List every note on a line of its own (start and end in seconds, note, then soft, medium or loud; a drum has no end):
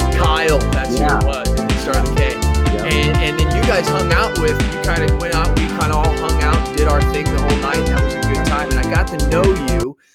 0.00 0.11 C2 medium
0.00 2.14 E3 medium
0.00 0.21 G3 medium
0.00 2.14 C4 medium
0.00 0.24 F4 medium
0.00 2.14 G4 medium
0.00 closed hi-hat medium
0.12 0.23 C2 medium
0.12 closed hi-hat soft
0.23 0.58 A3 medium
0.23 4.08 A3 medium
0.23 0.58 C4 medium
0.23 0.58 E4 medium
0.23 1.65 G4 medium
0.23 0.58 G4 medium
0.23 kick loud
0.23 closed hi-hat medium
0.36 closed hi-hat soft
0.48 0.59 A1 medium
0.48 closed hi-hat loud
0.61 0.71 A1 medium
0.61 0.78 A3 medium
0.61 0.78 C4 medium
0.61 0.78 E4 medium
0.61 0.78 G4 medium
0.61 closed hi-hat soft
0.73 kick loud
0.73 snare loud
0.73 closed hi-hat medium
0.85 closed hi-hat soft
0.97 1.07 A1 medium
0.97 closed hi-hat medium
1.09 1.20 A1 medium
1.09 1.26 A3 medium
1.09 1.26 C4 medium
1.09 1.26 E4 medium
1.09 1.26 G4 medium
1.09 closed hi-hat soft
1.21 kick loud
1.21 closed hi-hat medium
1.33 closed hi-hat soft
1.45 1.56 A1 medium
1.45 closed hi-hat medium
1.57 1.68 A2 medium
1.57 1.68 A3 medium
1.57 1.68 C4 medium
1.57 1.68 E4 medium
1.57 1.68 A4 medium
1.57 closed hi-hat soft
1.70 1.91 A3 medium
1.70 1.91 C4 medium
1.70 1.91 E4 medium
1.70 1.91 G4 medium
1.70 kick loud
1.70 snare loud
1.70 closed hi-hat medium
1.82 closed hi-hat soft
1.94 2.04 A1 medium
1.94 2.11 A3 medium
1.94 2.11 C4 medium
1.94 2.11 E4 medium
1.94 2.11 G4 medium
1.94 closed hi-hat medium
2.06 2.16 G1 medium
2.06 closed hi-hat soft
2.17 6.01 D3 medium
2.17 4.10 F3 medium
2.17 2.51 A3 medium
2.17 2.51 D4 medium
2.17 2.51 F4 medium
2.17 4.10 F4 medium
2.17 2.67 A4 medium
2.17 2.51 A4 medium
2.17 kick loud
2.17 closed hi-hat medium
2.30 closed hi-hat soft
2.42 2.53 D2 medium
2.42 closed hi-hat loud
2.54 2.65 D2 medium
2.54 2.71 A3 medium
2.54 2.71 D4 medium
2.54 2.71 F4 medium
2.54 2.71 A4 medium
2.54 closed hi-hat soft
2.65 3.11 F4 medium
2.65 kick loud
2.65 snare loud
2.65 closed hi-hat medium
2.79 closed hi-hat soft
2.91 3.01 D2 medium
2.91 closed hi-hat medium
3.03 3.13 D2 medium
3.03 3.20 A3 medium
3.03 3.20 D4 medium
3.03 3.20 F4 medium
3.03 3.20 A4 medium
3.03 closed hi-hat soft
3.14 3.64 F4 medium
3.14 kick loud
3.14 closed hi-hat medium
3.27 closed hi-hat soft
3.39 3.49 D2 medium
3.39 3.72 A3 medium
3.39 3.72 D4 medium
3.39 3.72 F4 medium
3.39 3.72 B4 medium
3.39 kick medium
3.39 closed hi-hat medium
3.51 3.61 C2 medium
3.51 closed hi-hat soft
3.62 3.85 G4 medium
3.62 kick loud
3.62 snare loud
3.62 closed hi-hat medium
3.75 3.92 A3 medium
3.75 3.92 D4 medium
3.75 3.92 F4 medium
3.75 3.92 G4 loud
3.75 closed hi-hat soft
3.87 3.98 D2 loud
3.87 4.12 A4 loud
3.87 closed hi-hat medium
3.99 4.10 D2 medium
3.99 closed hi-hat soft
4.11 6.03 G3 medium
4.11 4.45 G3 medium
4.11 6.03 B3 medium
4.11 4.45 B3 medium
4.11 4.45 D4 medium
4.11 9.83 G4 loud
4.11 4.45 G4 medium
4.11 5.77 B4 loud
4.11 kick loud
4.11 closed hi-hat medium
4.24 closed hi-hat soft
4.36 4.46 G1 medium
4.36 closed hi-hat medium
4.48 4.58 G1 medium
4.48 4.65 G3 medium
4.48 4.65 B3 medium
4.48 4.65 D4 medium
4.48 4.65 G4 medium
4.48 closed hi-hat soft
4.60 kick loud
4.60 snare loud
4.60 closed hi-hat medium
4.72 closed hi-hat soft
4.84 4.94 G1 medium
4.84 closed hi-hat medium
4.96 5.07 G1 medium
4.96 5.13 G3 medium
4.96 5.13 B3 medium
4.96 5.13 D4 medium
4.96 5.13 G4 medium
4.96 closed hi-hat soft
5.08 kick loud
5.08 closed hi-hat medium
5.20 closed hi-hat soft
5.32 5.43 G1 medium
5.32 5.66 G3 medium
5.32 5.66 B3 medium
5.32 5.66 D4 medium
5.32 5.66 A4 medium
5.32 closed hi-hat medium
5.45 5.55 G1 medium
5.45 closed hi-hat soft
5.57 kick loud
5.57 snare loud
5.57 closed hi-hat medium
5.69 5.86 G3 medium
5.69 5.86 B3 medium
5.69 5.86 D4 medium
5.69 5.86 F4 loud
5.69 closed hi-hat soft
5.81 5.91 F1 medium
5.81 closed hi-hat medium
5.93 6.03 G1 medium
5.93 closed hi-hat soft
6.04 9.83 E3 medium
6.04 7.97 G3 medium
6.04 6.38 G3 medium
6.04 7.97 C4 medium
6.04 6.38 C4 medium
6.04 6.38 E4 medium
6.04 6.38 G4 medium
6.04 6.54 A4 medium
6.04 kick loud
6.04 closed hi-hat medium
6.17 closed hi-hat soft
6.29 6.40 C2 medium
6.29 closed hi-hat loud
6.41 6.52 C2 medium
6.41 6.58 G3 medium
6.41 6.58 C4 medium
6.41 6.59 E4 medium
6.41 6.59 G4 medium
6.41 closed hi-hat soft
6.52 6.98 G4 medium
6.52 kick loud
6.52 snare loud
6.52 closed hi-hat medium
6.66 closed hi-hat soft
6.78 6.88 C2 medium
6.78 closed hi-hat medium
6.90 7.00 C2 medium
6.90 7.07 G3 medium
6.90 7.07 C4 medium
6.90 7.07 E4 medium
6.90 7.07 G4 medium
6.90 closed hi-hat soft
7.00 7.51 G4 medium
7.00 kick loud
7.00 closed hi-hat medium
7.14 closed hi-hat soft
7.26 7.36 C2 medium
7.26 7.59 G3 medium
7.26 7.59 C4 medium
7.26 7.59 E4 medium
7.26 7.59 A4 medium
7.26 kick medium
7.26 closed hi-hat medium
7.38 7.48 G1 medium
7.38 closed hi-hat soft
7.48 7.72 A4 medium
7.48 kick loud
7.48 snare loud
7.48 closed hi-hat medium
7.62 7.79 G3 medium
7.62 7.79 C4 medium
7.62 7.79 E4 medium
7.62 7.79 G4 loud
7.62 closed hi-hat soft
7.73 7.85 C2 loud
7.73 7.98 B4 loud
7.73 closed hi-hat medium
7.86 7.97 C2 medium
7.86 closed hi-hat soft
7.97 9.83 A3 medium
7.97 8.32 A3 medium
7.97 9.83 C4 medium
7.97 8.32 C4 medium
7.97 8.32 E4 medium
7.97 8.32 G4 medium
7.97 9.63 C5 loud
7.97 kick loud
7.97 closed hi-hat medium
8.11 closed hi-hat soft
8.23 8.33 A1 medium
8.23 closed hi-hat medium
8.35 8.45 A1 medium
8.35 8.52 A3 medium
8.35 8.52 C4 medium
8.35 8.52 E4 medium
8.35 8.52 G4 medium
8.35 closed hi-hat soft
8.47 kick loud
8.47 snare loud
8.47 closed hi-hat medium
8.59 closed hi-hat soft
8.71 8.82 A1 medium
8.71 closed hi-hat medium
8.83 8.94 A1 medium
8.83 9.01 A3 medium
8.83 9.01 C4 medium
8.83 9.01 E4 medium
8.83 9.01 G4 medium
8.83 closed hi-hat soft
8.95 kick loud
8.95 closed hi-hat medium
9.07 closed hi-hat soft
9.19 9.30 A1 medium
9.19 closed hi-hat medium
9.32 9.42 A1 medium
9.32 9.42 A3 medium
9.32 9.42 C4 medium
9.32 9.42 E4 medium
9.32 9.42 A4 loud
9.32 closed hi-hat soft
9.44 9.65 A3 medium
9.44 9.65 C4 medium
9.44 9.65 E4 medium
9.44 9.65 G4 medium
9.44 kick loud
9.44 snare loud
9.44 closed hi-hat medium
9.56 closed hi-hat soft
9.68 9.78 A1 loud
9.68 9.83 A3 medium
9.68 9.83 C4 medium
9.68 9.83 E4 medium
9.68 9.83 G4 medium
9.68 closed hi-hat medium
9.80 9.83 A1 medium
9.80 closed hi-hat soft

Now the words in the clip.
Kyle. That's who it was. It did start with a K. Yeah. And and then you guys hung out with. You kind of went out. We kind of all hung out and did our thing the whole night, and that was a good time. And I got to know you.